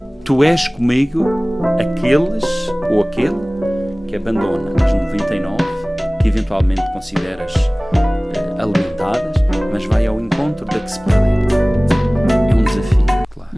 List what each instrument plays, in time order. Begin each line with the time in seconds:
Already playing: synth keys G3 B3 F#4 A4
0.45 upright piano F#5
1.20 synth keys G3 B3 F#4
1.26 synth keys A4
1.60 synth keys F3 D4 E4, upright piano E5
1.65 synth keys C5
2.03 upright piano D5
2.43 upright piano C5
2.68 upright piano B4
2.82 upright piano D5
3.17 synth keys G3 C#4 F4
3.23 synth keys B4
3.62 upright piano C#5
4.35 synth keys G3 C#4 F4
4.41 synth keys B4
4.74 synth keys E3 C4 D4, kick
4.79 synth keys B4, upright piano E5, closed hi-hat
5.19 upright piano D5, closed hi-hat
5.59 upright piano B4, finger snap, snare, closed hi-hat
5.84 upright piano D5
5.98 upright piano E5, closed hi-hat
6.20 kick
6.37 closed hi-hat
6.60 kick
6.77 upright piano F#5, closed hi-hat
7.15 synth keys A4 D5, finger snap, snare, closed hi-hat
7.39 synth keys C5 F#5
7.55 synth keys B4 E5, kick, snare, closed hi-hat
7.80 synth keys A4 D5
7.92 synth keys F3 C#4 D#4, kick, closed hi-hat
7.96 synth keys A#4, upright piano F5
8.04 synth keys B4
8.34 upright piano D#5, closed hi-hat
8.74 upright piano C#5, finger snap, snare, closed hi-hat
8.99 upright piano B4
9.14 upright piano D#5, closed hi-hat
9.36 kick
9.49 synth keys F#3 D4 E4, closed hi-hat
9.55 synth keys B4
9.61 synth keys C5
9.91 upright piano D5, kick, closed hi-hat
10.31 synth keys B4 E5, finger snap, snare, closed hi-hat
10.69 synth keys C5 F#5, snare, closed hi-hat
10.92 synth keys E5 A5
11.06 upright bass G1, ambient pad B2 A3 F#4, synth keys G3 B3 F#4, kick, shaker
11.11 synth keys A4, upright piano E5, closed hi-hat
11.47 synth keys G3 B3 F#4, closed hi-hat, shaker
11.51 synth keys A#4, upright piano D5
11.59 synth keys B4
11.74 upright bass F#1
11.88 upright piano B4, finger snap, snare, closed hi-hat, shaker
12.15 upright piano D5
12.24 synth keys G3 B3 F#4
12.29 synth keys A4, upright piano E5, closed hi-hat, shaker
12.52 kick
12.66 closed hi-hat, high woodblock, shaker
12.92 kick
13.08 upright piano F#5, closed hi-hat, high woodblock, shaker